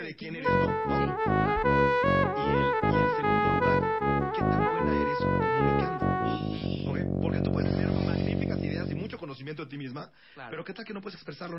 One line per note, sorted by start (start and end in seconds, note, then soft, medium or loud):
0.46 0.68 F#1 medium
0.46 0.64 B4 medium
0.67 0.89 A4 medium
0.85 1.07 C#2 medium
0.85 1.06 G#4 medium
1.07 1.18 F#4 medium
1.16 1.29 A4 medium
1.25 1.47 G#1 medium
1.25 1.48 F#4 loud
1.46 1.58 G#4 medium
1.57 1.64 A4 medium
1.64 1.85 C#2 medium
1.64 2.05 B4 loud
2.02 2.24 F#1 medium
2.02 2.26 C#5 loud
2.24 2.35 F#4 medium
2.24 2.29 G#4 medium
2.33 2.46 G#4 medium
2.41 2.63 C#2 medium
2.41 2.56 A4 medium
2.54 2.75 B4 medium
2.73 2.81 A4 medium
2.81 3.03 G#1 medium
2.81 2.92 G#4 medium
2.93 3.15 B4 medium
3.13 3.22 A4 medium
3.23 3.40 G#1 medium
3.23 3.59 G#4 medium
3.41 3.59 F#1 medium
3.60 3.83 F#1 medium
3.60 3.79 B4 medium
3.81 4.00 A4 medium
4.00 4.23 C#2 medium
4.00 4.19 G#4 medium
4.21 4.33 F#4 medium
4.31 4.42 A4 medium
4.39 4.62 G#1 medium
4.39 4.61 F#4 medium
4.59 4.65 G#4 medium
4.66 4.80 A4 medium
4.66 4.70 B4 medium
4.79 5.02 D2 medium
4.79 5.20 B4 medium
5.19 5.41 F#1 medium
5.19 5.42 B4 medium
5.40 5.62 A4 medium
5.59 5.81 C#2 medium
5.59 5.83 G#4 medium
5.82 5.99 F#4 medium
5.99 6.11 F#1 medium
5.99 6.37 F#4 medium
6.20 6.38 A1 medium
6.39 6.57 G#1 medium
6.60 6.77 F#1 medium
6.78 9.13 F#1 medium